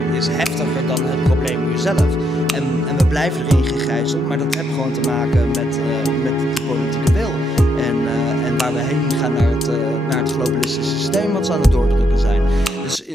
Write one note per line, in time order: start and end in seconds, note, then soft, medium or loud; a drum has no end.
0.00 0.75 E3 loud
0.00 3.47 E3 medium
0.00 3.47 A3 medium
0.00 3.47 B3 medium
0.00 0.76 D4 medium
0.00 3.47 D4 medium
0.00 0.76 F#4 medium
0.00 3.47 F#4 medium
0.00 0.99 G#4 medium
0.00 0.80 A4 loud
0.46 finger snap loud
0.46 closed hi-hat medium
0.96 1.84 E3 medium
0.96 1.84 D4 medium
0.96 1.85 F#4 medium
0.96 1.05 G#4 medium
0.96 closed hi-hat medium
1.06 1.89 A4 medium
1.26 kick medium
1.48 closed hi-hat medium
1.97 3.29 E3 medium
1.97 3.30 D4 medium
1.97 3.30 F#4 medium
1.97 3.31 A4 medium
1.97 kick medium
1.97 closed hi-hat medium
2.49 finger snap loud
2.49 closed hi-hat medium
3.00 kick medium
3.00 closed hi-hat medium
3.50 4.82 D#3 loud
3.50 11.09 D#3 medium
3.50 11.10 A#3 medium
3.50 11.10 C#4 medium
3.50 4.83 C#4 loud
3.50 11.10 F4 medium
3.50 4.83 F4 medium
3.50 12.95 G#4 medium
3.50 4.84 G#4 loud
3.50 kick loud
3.50 closed hi-hat medium
4.53 finger snap loud
4.53 closed hi-hat medium
5.02 5.91 D#3 medium
5.02 5.91 C#4 medium
5.02 5.92 F4 medium
5.02 5.92 G#4 medium
5.02 closed hi-hat medium
5.33 kick medium
5.55 closed hi-hat medium
6.04 7.36 D#3 medium
6.04 7.37 C#4 medium
6.04 7.37 F4 medium
6.04 7.38 G#4 medium
6.04 closed hi-hat medium
6.57 finger snap loud
6.57 closed hi-hat medium
7.07 kick medium
7.07 closed hi-hat medium
7.57 8.89 D#3 loud
7.57 8.89 C#4 loud
7.57 8.90 F4 medium
7.57 8.90 G#4 loud
7.57 kick loud
7.57 closed hi-hat medium
8.60 finger snap loud
8.60 closed hi-hat medium
9.09 9.97 D#3 medium
9.09 9.98 C#4 medium
9.09 9.98 F4 medium
9.09 9.19 G4 medium
9.09 closed hi-hat medium
9.19 10.02 G#4 medium
9.40 kick medium
9.61 closed hi-hat medium
10.11 11.13 D#3 medium
10.11 11.14 C#4 medium
10.11 11.14 F4 medium
10.11 10.21 G4 medium
10.11 closed hi-hat soft
10.21 11.13 G#4 medium
10.29 closed hi-hat soft
10.46 closed hi-hat medium
10.63 finger snap loud
10.63 closed hi-hat medium
11.12 12.86 F#3 medium
11.12 12.95 F#3 medium
11.12 12.95 B3 medium
11.12 12.95 C#4 medium
11.12 12.87 E4 medium
11.12 12.95 E4 medium
11.12 12.87 G#4 medium
11.12 12.88 B4 medium
11.12 closed hi-hat medium
11.64 12.62 F#1 loud
11.64 kick loud
11.64 closed hi-hat medium
12.66 finger snap loud
12.66 closed hi-hat medium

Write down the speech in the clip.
is heftiger dan het probleem nu zelf. En, en we blijven erin gegijzeld, maar dat heeft gewoon te maken met, eh, met de politieke wil. En, en waar we heen gaan naar het, naar het globalistische systeem wat ze aan het doordrukken zijn. Dus